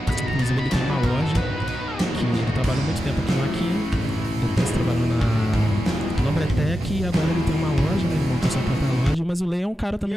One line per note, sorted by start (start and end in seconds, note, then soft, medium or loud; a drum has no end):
0.06 0.28 B1 loud
0.06 0.69 B2 medium
0.06 0.37 F#3 loud
0.06 0.38 B3 loud
0.06 0.39 D#4 loud
0.06 0.40 F#4 loud
0.06 kick loud
0.06 ride medium
0.10 0.27 B5 loud
0.27 0.42 A#5 medium
0.38 0.60 B1 medium
0.38 0.69 F#3 medium
0.38 0.56 B3 medium
0.38 0.55 D#4 medium
0.38 0.53 F#4 medium
0.38 ride medium
0.42 0.58 A5 medium
0.54 0.70 B3 medium
0.54 0.70 D#4 medium
0.54 0.71 F#4 medium
0.54 0.73 B5 medium
0.70 0.93 B1 loud
0.70 1.35 B2 loud
0.70 1.01 F#3 loud
0.70 1.02 B3 loud
0.70 1.03 D#4 loud
0.70 1.04 F#4 loud
0.70 0.88 A5 loud
0.70 snare loud
0.70 ride loud
0.88 1.03 B3 medium
0.88 1.04 D#4 medium
0.88 1.04 F#4 medium
0.88 1.06 B4 loud
1.03 1.24 B1 medium
1.03 1.65 F#3 medium
1.03 1.52 B3 medium
1.03 1.51 D#4 medium
1.03 1.49 F#4 medium
1.03 1.20 A#4 loud
1.03 muted overdriven electric guitar stroke soft
1.03 kick medium
1.03 ride medium
1.20 1.67 B3 medium
1.20 1.68 D#4 medium
1.20 1.69 F#4 medium
1.20 1.37 A4 medium
1.35 1.77 B1 loud
1.35 1.99 B4 loud
1.35 kick loud
1.35 ride medium
1.50 1.66 B3 medium
1.50 1.67 D#4 medium
1.50 1.68 F#4 medium
1.67 1.98 F#3 medium
1.67 1.84 B3 medium
1.67 1.83 D#4 medium
1.67 1.81 F#4 medium
1.67 ride medium
1.82 1.99 B3 medium
1.82 2.00 D#4 medium
1.82 2.00 F#4 medium
1.99 2.41 D#2 medium
1.99 2.48 B2 loud
1.99 2.29 F#3 loud
1.99 2.16 B3 loud
1.99 2.15 D#4 loud
1.99 2.13 F#4 loud
1.99 snare loud
1.99 ride loud
2.15 2.30 B3 medium
2.15 2.31 D#4 medium
2.15 2.31 F#4 medium
2.30 2.61 F#3 medium
2.30 2.48 B3 medium
2.30 2.47 D#4 medium
2.30 2.45 F#4 medium
2.30 snare medium
2.46 2.63 B3 medium
2.46 2.62 D#4 medium
2.46 2.61 F#4 medium
2.46 floor tom loud
2.63 3.24 E1 loud
2.63 3.27 E2 loud
2.63 3.27 B2 loud
2.63 3.27 E3 loud
2.63 kick loud
2.63 crash loud
2.96 open hi-hat medium
3.28 4.53 A1 loud
3.28 4.55 A2 loud
3.28 4.56 E3 medium
3.28 4.56 A3 loud
3.28 snare loud
3.28 open hi-hat medium
3.60 open hi-hat medium
3.92 kick loud
3.92 open hi-hat medium
4.25 open hi-hat medium
4.56 5.17 E1 medium
4.56 5.20 E2 medium
4.56 5.20 B2 loud
4.56 5.20 E3 loud
4.56 snare loud
4.56 open hi-hat medium
4.89 open hi-hat medium
5.21 5.51 D2 loud
5.21 5.52 D3 loud
5.21 5.52 A3 loud
5.21 5.52 D4 loud
5.21 kick loud
5.21 open hi-hat medium
5.52 6.14 E1 loud
5.52 6.16 E2 medium
5.52 6.16 B2 medium
5.52 6.17 E3 loud
5.52 kick loud
5.52 open hi-hat medium
5.86 snare loud
5.86 open hi-hat medium
6.16 6.47 G1 loud
6.16 6.48 G2 loud
6.16 6.48 D3 loud
6.16 6.48 G3 loud
6.16 kick loud
6.16 open hi-hat medium
6.49 6.79 E1 medium
6.49 6.75 E2 medium
6.49 6.75 B2 medium
6.49 kick medium
6.49 open hi-hat medium
6.81 7.11 E1 medium
6.81 7.07 E2 medium
6.81 7.07 B2 medium
6.81 open hi-hat medium
7.13 7.74 E1 medium
7.13 7.75 E2 medium
7.13 7.75 B2 loud
7.13 7.76 E3 loud
7.13 snare loud
7.13 open hi-hat medium
7.46 open hi-hat medium
7.76 8.38 E1 loud
7.76 8.40 E2 medium
7.76 8.39 B2 loud
7.76 8.39 E3 loud
7.76 kick loud
7.76 open hi-hat medium
8.10 open hi-hat medium
8.40 9.14 A1 medium
8.40 9.14 A2 loud
8.40 9.14 E3 loud
8.40 9.14 A3 medium
8.40 snare loud
8.40 open hi-hat medium
8.75 open hi-hat medium
9.06 kick loud
9.06 open hi-hat medium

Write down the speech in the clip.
Inclusive, ele tem uma loja que ele trabalhou muito tempo aqui no Aquino, depois uhum. trabalhou na Nobretec e agora ele tem uma loja, né? Ele montou sua própria loja, mas o Lei é um cara também.